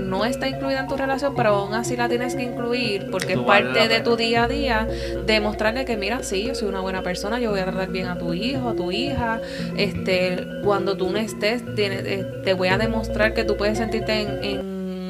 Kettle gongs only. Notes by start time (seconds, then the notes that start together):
Already playing: C#3
0.42 C#4
0.89 B3
1.36 C#3
1.85 B3
2.33 C#4
2.83 B3
3.34 F3
3.85 B3
4.37 A#4
4.42 A#1
4.89 B3
5.93 B3
6.45 A#4
6.98 B3
7.50 F3
8.02 B3
8.54 F4
9.06 B3
9.59 F3
10.11 B3
10.63 F4
11.15 B3
11.68 A#2
12.19 B3
12.70 A#4
12.76 A#1
13.23 B3
14.27 B3